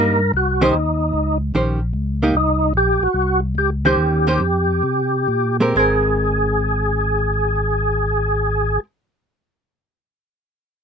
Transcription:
0.00 0.32 G2 medium
0.00 0.18 G3 soft
0.00 0.19 A#3 soft
0.00 0.19 D#4 soft
0.00 0.32 A#4 medium
0.34 0.73 C2 medium
0.34 0.63 F#4 medium
0.61 0.73 D#3 medium
0.61 0.73 C#4 medium
0.61 1.38 D#4 medium
0.61 0.73 G4 medium
0.61 0.73 C5 medium
0.74 1.13 D#2 medium
1.13 1.53 C#2 medium
1.54 1.93 A#1 medium
1.54 1.78 D#3 soft
1.54 1.79 C#4 soft
1.54 1.79 G4 soft
1.54 1.79 C5 medium
1.93 2.33 C#2 medium
2.23 2.34 A#3 medium
2.23 2.34 D#4 medium
2.23 2.34 G4 medium
2.34 2.73 C2 medium
2.34 2.73 D#4 medium
2.74 2.99 A#1 medium
2.74 3.04 G4 medium
3.01 3.08 A#1 soft
3.01 3.40 F#4 medium
3.14 3.54 C2 medium
3.55 3.96 C#2 medium
3.55 3.70 G4 medium
3.85 4.26 D#3 medium
3.85 4.26 C#4 medium
3.85 5.57 G4 medium
3.85 4.27 G4 medium
3.85 4.27 C5 medium
3.97 4.39 D#2 medium
4.27 4.39 D#3 medium
4.27 4.40 C#4 medium
4.27 4.40 G4 medium
4.27 4.40 C5 medium
4.40 4.83 F2 medium
4.83 5.27 C3 medium
5.28 5.74 A#2 medium
5.60 5.74 G#3 medium
5.60 5.75 C4 medium
5.60 5.75 G4 medium
5.60 5.75 A#4 medium
5.75 8.78 G#1 medium
5.75 8.83 G#3 medium
5.75 8.84 C4 medium
5.75 8.80 G#4 medium
5.79 8.86 A#4 medium

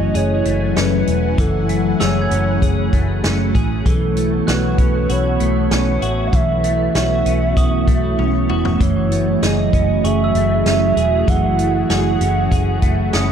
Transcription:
0.00 0.11 F#1 medium
0.00 1.38 E3 medium
0.00 3.82 F#3 medium
0.00 0.45 A3 medium
0.00 13.31 A3 medium
0.00 0.76 C#4 medium
0.00 3.82 E4 medium
0.00 0.13 G#4 medium
0.00 0.17 D#5 loud
0.00 3.82 F#5 medium
0.00 3.82 G#5 medium
0.00 1.85 C#6 soft
0.14 0.42 F#1 medium
0.14 1.07 G#4 medium
0.14 0.79 C#5 loud
0.14 closed hi-hat medium
0.45 0.73 F#1 loud
0.45 1.69 A3 medium
0.45 closed hi-hat soft
0.76 1.04 F#1 medium
0.76 2.31 C#4 medium
0.76 1.41 B4 medium
0.76 snare loud
0.76 closed hi-hat medium
1.07 1.35 E1 medium
1.07 closed hi-hat soft
1.38 1.93 F#1 loud
1.38 3.85 E3 medium
1.38 2.03 A4 medium
1.38 kick loud
1.38 closed hi-hat medium
1.69 2.93 A3 medium
1.69 closed hi-hat medium
2.00 2.28 F#1 medium
2.00 2.61 G#4 medium
2.00 2.94 C#5 medium
2.00 4.13 E6 medium
2.00 snare loud
2.00 closed hi-hat medium
2.21 4.31 G#6 soft
2.31 2.58 F#1 loud
2.31 3.24 C#4 medium
2.31 closed hi-hat soft
2.62 2.89 F#1 medium
2.62 3.53 G#4 medium
2.62 kick medium
2.62 closed hi-hat medium
2.93 3.20 F#1 medium
2.93 4.17 A3 medium
2.93 kick medium
2.93 closed hi-hat soft
3.24 3.51 F#1 medium
3.24 4.78 C#4 medium
3.24 snare loud
3.24 closed hi-hat medium
3.55 3.82 A1 medium
3.55 3.92 G#4 medium
3.55 kick medium
3.55 closed hi-hat soft
3.86 4.40 B1 loud
3.86 6.33 E3 medium
3.86 8.77 B3 medium
3.86 13.31 E4 medium
3.86 13.31 F#4 medium
3.86 4.51 A4 medium
3.86 8.77 C#5 medium
3.86 kick loud
3.86 closed hi-hat medium
4.17 5.40 A3 medium
4.17 closed hi-hat medium
4.47 4.75 B1 medium
4.47 5.09 F#4 medium
4.47 5.13 B4 medium
4.47 6.79 F#6 soft
4.47 snare loud
4.47 closed hi-hat medium
4.78 5.06 B1 loud
4.78 5.71 C#4 medium
4.78 kick medium
4.78 closed hi-hat soft
5.09 5.37 B1 loud
5.09 6.02 F#4 medium
5.09 5.72 C#5 medium
5.09 closed hi-hat medium
5.40 5.68 B1 loud
5.40 6.63 A3 medium
5.40 closed hi-hat soft
5.71 5.99 B1 loud
5.71 7.26 C#4 medium
5.71 6.28 C#5 medium
5.71 snare loud
5.71 closed hi-hat medium
6.02 6.29 A1 medium
6.02 6.95 F#4 medium
6.02 closed hi-hat soft
6.27 6.36 F#5 medium
6.33 6.88 B1 medium
6.33 8.80 E3 medium
6.33 6.96 E5 loud
6.33 kick medium
6.33 closed hi-hat medium
6.64 7.87 A3 medium
6.64 closed hi-hat medium
6.95 7.22 B1 medium
6.95 7.56 F#4 medium
6.95 8.16 E5 medium
6.95 snare loud
6.95 closed hi-hat medium
7.26 7.53 B1 loud
7.26 8.18 C#4 medium
7.26 closed hi-hat soft
7.57 7.84 B1 medium
7.57 8.49 F#4 medium
7.57 9.08 D#6 medium
7.57 kick medium
7.57 closed hi-hat medium
7.88 8.15 B1 medium
7.88 9.11 A3 medium
7.88 kick medium
7.88 closed hi-hat soft
8.19 8.46 B1 medium
8.19 9.73 C#4 medium
8.19 high tom soft
8.49 8.77 E1 medium
8.49 9.42 F#4 medium
8.49 mid tom medium
8.65 floor tom medium
8.80 9.35 F#1 loud
8.80 11.28 E3 medium
8.80 13.31 F#3 medium
8.80 13.31 G#4 medium
8.80 9.45 C#5 medium
8.80 kick loud
8.80 closed hi-hat medium
9.12 10.35 A3 medium
9.12 closed hi-hat soft
9.42 9.70 F#1 medium
9.42 10.03 G#4 medium
9.42 10.07 D#5 medium
9.42 snare loud
9.42 closed hi-hat medium
9.73 10.01 F#1 medium
9.73 10.66 C#4 medium
9.73 kick medium
9.73 closed hi-hat soft
10.04 10.31 F#1 medium
10.04 10.96 G#4 medium
10.04 10.67 E5 loud
10.04 12.36 C#6 medium
10.04 closed hi-hat medium
10.24 12.53 E6 soft
10.35 10.62 F#1 loud
10.35 11.58 A3 medium
10.35 closed hi-hat soft
10.66 10.93 F#1 medium
10.66 12.20 C#4 medium
10.66 11.31 E5 medium
10.66 snare loud
10.66 closed hi-hat medium
10.96 11.24 E1 medium
10.96 11.89 G#4 medium
10.96 closed hi-hat soft
11.28 11.82 F#1 loud
11.28 13.31 E3 medium
11.28 11.90 F#5 loud
11.28 kick loud
11.28 closed hi-hat medium
11.59 12.82 A3 medium
11.59 closed hi-hat soft
11.90 12.17 F#1 medium
11.90 12.50 G#4 medium
11.90 13.10 F#5 loud
11.90 snare loud
11.90 closed hi-hat medium
12.21 12.48 F#1 loud
12.21 13.13 C#4 medium
12.21 closed hi-hat soft
12.51 12.79 F#1 medium
12.51 13.31 G#4 medium
12.51 kick medium
12.51 closed hi-hat medium
12.82 13.10 F#1 medium
12.82 13.31 A3 medium
12.82 kick medium
12.82 closed hi-hat soft
13.13 13.31 F#1 medium
13.13 13.31 C#4 medium
13.13 13.31 D#6 medium
13.13 snare loud
13.13 closed hi-hat medium

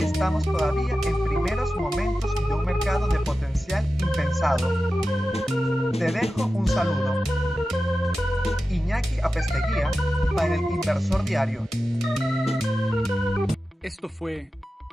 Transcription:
0.00 0.13 F2 medium
0.00 0.42 D#4 medium
0.14 0.57 D#2 medium
0.14 hi-hat pedal medium
0.14 ride medium
0.43 0.87 G4 medium
0.43 ride soft
0.59 1.02 C2 medium
0.59 ride medium
0.92 1.45 G4 medium
1.02 1.46 A1 medium
1.02 hi-hat pedal medium
1.02 ride medium
1.36 1.49 F4 medium
1.47 1.75 F1 medium
1.47 1.78 G#4 medium
1.47 ride medium
1.78 1.85 F1 soft
1.78 2.20 F4 medium
1.92 2.36 G1 medium
1.92 hi-hat pedal medium
1.92 ride medium
2.21 2.64 G#4 medium
2.21 ride soft
2.36 2.80 G#1 medium
2.36 ride medium
2.69 3.23 G#4 medium
2.81 3.24 A#1 loud
2.81 hi-hat pedal medium
2.81 ride medium
3.10 kick soft
3.10 ride soft
3.26 3.53 C2 medium
3.26 snare soft
3.26 ride medium
3.55 3.62 C2 soft
3.55 kick soft
3.69 4.13 D2 medium
3.69 hi-hat pedal medium
3.69 ride medium
3.99 4.56 C5 medium
3.99 ride soft
4.14 4.58 E2 medium
4.14 ride medium
4.58 5.02 F2 medium
4.58 hi-hat pedal medium
4.58 ride medium
4.62 4.89 A#4 medium
4.91 5.05 G4 medium
5.03 5.31 G2 medium
5.03 ride medium
5.07 5.47 C5 medium
5.33 5.40 G2 soft
5.33 snare soft
5.47 5.91 C3 medium
5.47 5.91 A#4 medium
5.47 hi-hat pedal medium
5.47 ride medium
5.91 6.19 A#2 medium
5.91 snare soft
6.07 snare medium
6.21 6.29 A#2 soft
6.21 snare medium
6.36 6.80 A2 medium
6.36 snare medium
6.36 hi-hat pedal medium
6.66 7.23 C5 loud
6.66 kick medium
6.66 crash medium
6.81 7.24 G2 medium
7.25 7.54 D2 medium
7.25 7.56 B4 medium
7.25 hi-hat pedal soft
7.25 ride medium
7.56 7.63 D2 soft
7.56 7.71 A#4 medium
7.70 8.14 F2 medium
7.70 8.13 C5 loud
7.70 ride medium
8.14 8.59 F1 medium
8.14 8.58 B4 medium
8.14 hi-hat pedal medium
8.14 ride medium
8.45 snare soft
8.45 ride soft
8.59 9.03 G1 medium
8.59 ride medium
9.03 9.47 A1 medium
9.03 hi-hat pedal medium
9.03 ride medium
9.33 ride soft
9.39 9.47 G5 medium
9.48 9.92 B1 medium
9.48 9.64 F5 medium
9.48 ride medium
9.64 9.78 E5 loud
9.72 9.83 D5 loud
9.85 9.93 C5 loud
9.93 10.37 D2 medium
9.93 hi-hat pedal medium
9.93 ride medium
9.98 10.31 B4 medium
10.23 kick medium
10.31 10.38 G4 medium
10.38 10.66 F2 medium
10.38 ride medium
10.42 10.82 F4 medium
10.69 10.76 F2 soft
10.82 11.27 G2 medium
10.82 hi-hat pedal medium
10.82 ride medium
11.12 kick soft
11.12 ride medium
11.27 11.55 A2 medium
11.27 ride medium
11.59 11.66 A2 soft
11.72 12.16 A#2 medium
11.72 hi-hat pedal medium
11.72 ride medium
12.01 12.17 D#5 loud
12.01 ride medium
12.16 12.60 C3 medium
12.16 ride medium
12.20 12.60 E5 loud
12.46 snare soft
12.61 13.05 A2 medium
12.61 12.91 C5 medium
12.61 hi-hat pedal medium
12.61 ride medium
12.92 13.06 A#4 medium
13.05 13.49 G2 medium
13.05 ride medium
13.09 13.36 B4 loud
13.36 13.45 G4 loud
13.49 13.54 A2 medium
13.49 hi-hat pedal medium
13.49 mid tom medium

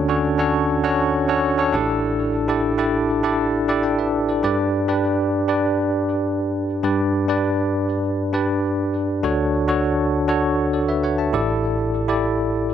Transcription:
0.00 1.70 D2 medium
0.00 1.70 D3 medium
0.00 0.08 C#4 medium
0.00 0.09 D4 medium
0.00 0.09 F#4 medium
0.00 0.09 A4 medium
0.00 0.09 C#5 loud
0.08 0.34 C#4 medium
0.08 0.34 D4 medium
0.08 0.34 F#4 medium
0.08 0.35 A4 medium
0.08 0.35 C#5 medium
0.38 0.77 C#4 medium
0.38 0.77 D4 medium
0.38 0.77 F#4 medium
0.38 0.77 A4 medium
0.38 0.78 C#5 loud
0.83 1.22 C#4 medium
0.83 1.22 D4 medium
0.83 1.22 F#4 medium
0.83 1.22 A4 medium
0.83 1.23 C#5 loud
1.28 1.54 C#4 medium
1.28 1.54 D4 medium
1.28 1.54 F#4 medium
1.28 1.54 A4 medium
1.28 1.55 C#5 loud
1.58 1.73 C#4 medium
1.58 1.72 D4 medium
1.58 1.74 F#4 medium
1.58 1.73 A4 medium
1.58 1.74 C#5 medium
1.73 4.10 A1 medium
1.73 4.09 A2 medium
1.73 2.37 D4 medium
1.73 2.38 E4 medium
1.73 2.38 G4 medium
1.73 2.38 A4 medium
1.73 2.38 D5 loud
2.48 2.74 D4 medium
2.48 2.74 E4 medium
2.48 2.74 G4 medium
2.48 2.75 A4 medium
2.48 2.75 D5 loud
2.78 3.17 D4 medium
2.78 3.17 E4 medium
2.78 3.17 G4 medium
2.78 3.17 A4 medium
2.78 3.17 D5 medium
3.23 3.62 D4 medium
3.23 3.62 E4 medium
3.23 3.62 G4 medium
3.23 3.62 A4 medium
3.23 3.63 D5 medium
3.68 3.94 D4 medium
3.68 3.94 E4 medium
3.68 3.94 G4 medium
3.68 3.84 A4 medium
3.68 3.83 D5 medium
3.83 3.98 D5 medium
3.83 3.98 G5 medium
3.99 4.28 B4 medium
3.99 4.27 E5 medium
4.29 4.58 A4 medium
4.29 4.43 D5 medium
4.43 6.80 G2 medium
4.43 4.82 D4 medium
4.43 4.82 G4 medium
4.43 4.82 B4 medium
4.43 4.83 D5 medium
4.88 5.40 D4 medium
4.88 5.40 G4 medium
4.88 5.40 B4 medium
4.88 5.40 D5 medium
5.48 6.51 D4 medium
5.48 6.51 G4 medium
5.48 6.52 B4 medium
5.48 6.52 D5 medium
6.83 9.20 G2 medium
6.83 7.22 D4 medium
6.83 7.22 G4 medium
6.83 7.22 B4 medium
6.83 7.23 D5 loud
7.28 8.18 D4 medium
7.28 8.19 G4 medium
7.28 8.19 B4 medium
7.28 8.19 D5 medium
8.33 9.10 D4 medium
8.33 9.11 G4 medium
8.33 9.11 B4 medium
8.33 9.11 D5 medium
9.23 11.30 D2 medium
9.23 11.30 D3 medium
9.23 9.62 D4 medium
9.23 9.62 F#4 medium
9.23 9.62 A4 medium
9.23 9.63 C#5 loud
9.68 10.20 D4 medium
9.68 10.20 F#4 medium
9.68 10.20 A4 medium
9.68 10.20 C#5 medium
10.28 11.31 D4 medium
10.28 11.31 F#4 medium
10.28 10.73 A4 medium
10.28 10.74 C#5 medium
10.73 10.88 A4 medium
10.73 10.88 D5 medium
10.88 11.03 B4 medium
10.88 11.03 E5 medium
11.03 11.18 C#5 medium
11.03 11.18 F#5 medium
11.18 11.47 E5 soft
11.18 11.47 A5 medium
11.33 12.74 A1 medium
11.33 12.74 A2 medium
11.33 11.98 E4 medium
11.33 11.98 G4 medium
11.33 11.98 A4 medium
11.33 11.98 D5 loud
12.08 12.74 E4 medium
12.08 12.74 G4 medium
12.08 12.74 A4 medium
12.08 12.74 D5 medium

